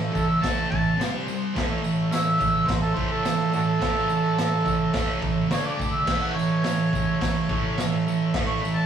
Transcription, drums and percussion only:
0.15 kick medium
0.15 tambourine medium
0.44 kick loud
0.44 snare loud
0.44 open hi-hat medium
0.44 tambourine medium
0.72 kick loud
1.00 snare loud
1.00 open hi-hat medium
1.00 tambourine loud
1.28 tambourine medium
1.56 kick loud
1.56 snare loud
1.56 open hi-hat medium
1.56 tambourine soft
1.84 tambourine medium
2.12 snare loud
2.12 open hi-hat medium
2.12 tambourine loud
2.41 kick medium
2.41 tambourine medium
2.68 kick loud
2.68 snare loud
2.68 open hi-hat medium
2.68 tambourine medium
2.97 kick medium
3.25 snare loud
3.25 open hi-hat medium
3.25 tambourine medium
3.53 tambourine medium
3.81 kick loud
3.81 snare loud
3.81 open hi-hat medium
3.81 tambourine soft
4.09 tambourine medium
4.38 snare loud
4.38 open hi-hat medium
4.38 tambourine medium
4.66 kick medium
4.66 tambourine medium
4.93 kick loud
4.93 snare loud
4.93 open hi-hat medium
4.93 tambourine medium
5.22 kick medium
5.22 tambourine soft
5.50 snare loud
5.50 open hi-hat medium
5.50 tambourine medium
5.79 kick medium
5.79 tambourine medium
6.07 kick loud
6.07 snare loud
6.07 crash loud
6.07 tambourine soft
6.39 tambourine medium
6.63 snare loud
6.63 open hi-hat medium
6.63 tambourine medium
6.93 kick medium
6.93 tambourine medium
7.21 kick loud
7.21 snare loud
7.21 open hi-hat medium
7.21 tambourine medium
7.49 kick loud
7.77 snare loud
7.77 open hi-hat medium
7.77 tambourine loud
8.08 tambourine medium
8.34 kick loud
8.34 snare loud
8.34 open hi-hat medium
8.34 tambourine soft
8.65 tambourine medium

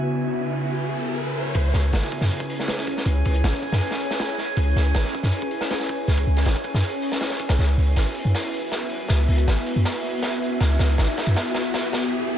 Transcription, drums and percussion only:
1.55 kick loud
1.55 open hi-hat medium
1.74 snare soft
1.74 open hi-hat medium
1.93 snare loud
1.93 open hi-hat medium
2.02 snare soft
2.12 kick medium
2.12 open hi-hat medium
2.21 snare soft
2.31 open hi-hat medium
2.40 kick medium
2.50 open hi-hat medium
2.59 snare soft
2.68 snare loud
2.68 open hi-hat medium
2.78 snare soft
2.87 kick medium
2.87 open hi-hat medium
2.97 snare soft
3.06 kick loud
3.06 open hi-hat medium
3.25 kick medium
3.25 open hi-hat medium
3.34 closed hi-hat soft
3.44 snare loud
3.44 open hi-hat medium
3.53 kick medium
3.63 kick medium
3.63 open hi-hat medium
3.72 snare medium
3.81 open hi-hat medium
3.91 snare soft
4.00 open hi-hat medium
4.11 snare medium
4.19 snare loud
4.19 open hi-hat medium
4.29 closed hi-hat soft
4.38 snare soft
4.38 open hi-hat medium
4.57 kick medium
4.57 open hi-hat medium
4.76 snare soft
4.76 open hi-hat medium
4.95 snare loud
4.95 open hi-hat medium
5.04 snare soft
5.13 kick medium
5.13 open hi-hat medium
5.23 snare soft
5.32 open hi-hat medium
5.42 kick medium
5.51 open hi-hat medium
5.61 snare medium
5.71 snare loud
5.71 open hi-hat medium
5.80 snare medium
5.89 kick loud
5.89 open hi-hat medium
6.08 snare soft
6.08 open hi-hat medium
6.17 kick loud
6.17 open hi-hat medium
6.36 snare soft
6.36 open hi-hat medium
6.46 snare loud
6.46 open hi-hat medium
6.56 kick medium
6.64 kick medium
6.64 open hi-hat medium
6.74 snare soft
6.84 open hi-hat medium
7.02 open hi-hat medium
7.12 snare medium
7.21 snare medium
7.21 open hi-hat medium
7.30 snare soft
7.40 kick medium
7.40 open hi-hat medium
7.49 snare loud
7.49 open hi-hat medium
7.59 snare medium
7.59 open hi-hat medium
7.78 open hi-hat medium
7.96 snare soft
7.96 open hi-hat medium
8.14 open hi-hat medium
8.35 snare medium
8.35 open hi-hat medium
8.54 open hi-hat medium
8.72 snare medium
8.72 open hi-hat medium
8.90 open hi-hat medium
9.08 snare medium
9.08 open hi-hat medium
9.28 open hi-hat medium
9.38 closed hi-hat soft
9.47 snare medium
9.47 open hi-hat medium
9.66 open hi-hat medium
9.85 snare medium
9.85 open hi-hat medium
10.04 open hi-hat medium
10.23 snare medium
10.23 open hi-hat medium
10.33 closed hi-hat soft
10.42 open hi-hat medium
10.61 snare medium
10.61 open hi-hat medium
10.79 snare medium
10.79 open hi-hat medium
10.98 snare medium
10.98 open hi-hat medium
11.17 snare medium
11.17 open hi-hat medium
11.36 snare medium
11.36 open hi-hat medium
11.55 snare medium
11.55 open hi-hat medium
11.74 snare medium
11.74 open hi-hat medium
11.93 snare medium
11.93 open hi-hat medium

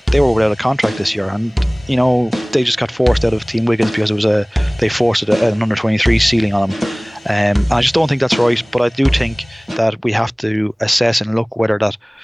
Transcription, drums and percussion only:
0.07 kick loud
0.07 open hi-hat soft
0.82 snare loud
0.82 open hi-hat medium
1.57 kick loud
1.57 open hi-hat medium
2.31 snare medium
2.31 open hi-hat soft
3.06 kick loud
3.06 open hi-hat soft
3.81 snare loud
3.81 open hi-hat soft
4.56 kick loud
4.56 open hi-hat medium
5.31 snare medium
5.31 open hi-hat soft
6.05 kick loud
6.05 open hi-hat soft
6.69 snare soft
6.80 snare loud
6.80 open hi-hat medium
7.55 kick loud
7.55 open hi-hat medium
8.30 snare loud
8.30 open hi-hat soft
9.05 kick loud
9.05 open hi-hat soft
9.68 snare soft

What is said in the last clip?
They were without a contract this year, and you know they just got forced out of Team Wiggins because it was a they forced a, an under 23 ceiling on them. Um, I just don't think that's right. But I do think that we have to assess and look whether that